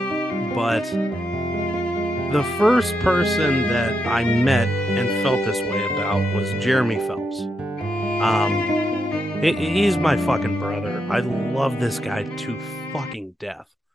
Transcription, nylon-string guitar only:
0.00 1.08 C3 soft
0.00 0.22 G3 soft
0.11 0.43 D#4 soft
0.31 0.63 G3 soft
0.51 0.70 C4 soft
0.71 1.03 D#4 soft
0.92 1.12 G3 soft
1.12 2.76 F2 medium
1.33 1.66 C3 soft
1.53 1.87 G#3 soft
1.74 2.08 F4 soft
1.96 2.29 G#3 soft
2.17 2.50 C3 soft
2.38 2.71 F4 soft
2.59 2.92 G#3 soft
2.79 4.42 F2 soft
3.01 3.34 C3 soft
3.21 3.54 G#3 soft
3.42 3.75 F4 soft
3.63 3.96 G#3 soft
3.84 4.17 C3 soft
4.06 4.38 F4 soft
4.27 4.47 G#3 soft
4.45 6.06 G2 medium
4.66 5.00 D3 soft
4.88 5.21 G3 soft
5.09 5.42 D4 soft
5.30 5.62 G4 soft
5.50 5.82 D4 soft
5.71 6.03 G3 soft
5.90 6.23 D3 soft
6.11 7.76 G2 medium
6.32 6.65 G3 soft
6.52 6.86 D3 soft
6.74 7.07 D4 soft
6.96 7.29 G4 soft
7.17 7.50 D4 soft
7.38 7.72 G3 soft
7.59 7.80 D3 soft
7.81 9.50 G#2 medium
8.02 8.37 G#3 soft
8.25 8.59 D#3 soft
8.47 8.81 C4 soft
8.69 9.03 D#4 soft
8.91 9.25 C4 soft
9.13 9.46 D#3 soft
9.35 9.55 G#3 soft
9.56 10.39 F2 soft
9.76 10.10 D3 soft
9.97 10.31 F3 soft
10.19 10.40 G#3 soft
10.40 11.30 G2 soft
10.63 11.00 D3 soft
10.86 11.24 F3 soft
11.09 11.31 G3 soft
11.29 13.13 C3 soft
11.29 13.13 D#3 soft
11.29 13.13 G3 soft

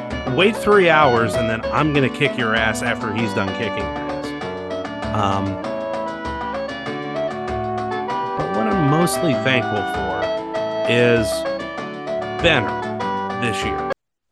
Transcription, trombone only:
1.96 3.14 B3 medium
3.19 4.37 D4 loud
4.41 5.65 D4 medium
5.64 6.60 E4 loud
6.86 8.10 F#4 loud
8.08 9.31 G4 loud
9.32 9.95 G4 loud
9.94 11.47 A4 loud
11.77 13.02 F#4 loud
13.01 13.93 G4 loud

